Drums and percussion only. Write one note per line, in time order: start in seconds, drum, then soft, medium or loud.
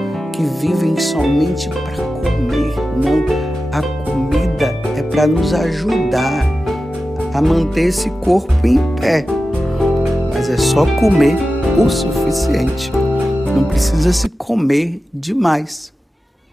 1.19 kick medium
1.19 snare soft
1.19 shaker medium
1.45 snare soft
1.45 shaker soft
1.71 cross-stick medium
1.71 snare soft
1.71 shaker medium
1.97 kick soft
1.97 snare soft
1.97 shaker medium
2.23 kick medium
2.23 snare soft
2.23 shaker medium
2.49 cross-stick medium
2.49 snare soft
2.49 shaker soft
2.75 snare soft
3.01 kick soft
3.01 snare soft
3.01 shaker medium
3.27 kick medium
3.27 cross-stick medium
3.27 snare soft
3.27 shaker medium
3.54 snare soft
3.54 shaker soft
3.80 snare soft
3.80 shaker medium
4.05 kick soft
4.05 snare soft
4.05 shaker medium
4.32 kick medium
4.32 cross-stick medium
4.32 snare soft
4.32 shaker medium
4.58 snare soft
4.58 shaker soft
4.84 cross-stick medium
4.84 snare soft
4.84 shaker medium
5.10 kick soft
5.10 snare soft
5.10 shaker medium
5.36 kick medium
5.36 snare soft
5.36 shaker medium
5.62 snare soft
5.62 shaker soft
5.89 cross-stick medium
5.89 snare soft
6.15 kick soft
6.15 snare soft
6.15 shaker medium
6.41 kick medium
6.41 snare soft
6.41 shaker medium
6.66 cross-stick medium
6.66 snare soft
6.66 shaker soft
6.93 snare soft
6.93 shaker medium
7.19 kick soft
7.19 snare soft
7.19 shaker medium
7.45 kick medium
7.45 cross-stick medium
7.45 snare soft
7.45 shaker medium
7.71 snare soft
7.71 shaker soft
7.97 snare soft
7.97 shaker medium
8.23 kick soft
8.23 snare soft
8.23 shaker medium
8.49 kick medium
8.49 cross-stick medium
8.49 snare soft
8.49 shaker medium
8.75 snare soft
8.75 shaker soft
9.01 cross-stick medium
9.01 snare soft
9.01 shaker medium
9.27 kick soft
9.27 snare soft
9.27 shaker medium
9.53 kick medium
9.53 snare soft
9.53 shaker medium
9.79 snare soft
9.79 shaker soft
10.05 cross-stick medium
10.05 snare soft
10.05 shaker medium
10.31 kick soft
10.31 snare soft
10.31 shaker medium
10.57 kick medium
10.57 snare soft
10.57 shaker medium
10.84 cross-stick medium
10.84 snare soft
10.84 shaker soft
11.10 snare soft
11.10 shaker medium
11.36 kick soft
11.36 snare soft
11.36 shaker medium
11.63 kick medium
11.63 cross-stick medium
11.63 snare soft
11.63 shaker medium
11.89 snare soft
11.89 shaker soft
12.15 snare soft
12.15 shaker medium
12.41 kick soft
12.41 snare soft
12.41 shaker medium
12.67 kick medium
12.67 cross-stick medium
12.67 snare soft
12.67 shaker medium
12.93 snare soft
12.93 shaker soft
13.19 cross-stick medium
13.19 snare soft
13.19 shaker medium
13.45 kick soft
13.45 snare soft
13.45 shaker medium
13.72 kick medium
13.72 snare soft
13.72 shaker medium
13.98 snare soft
13.98 shaker soft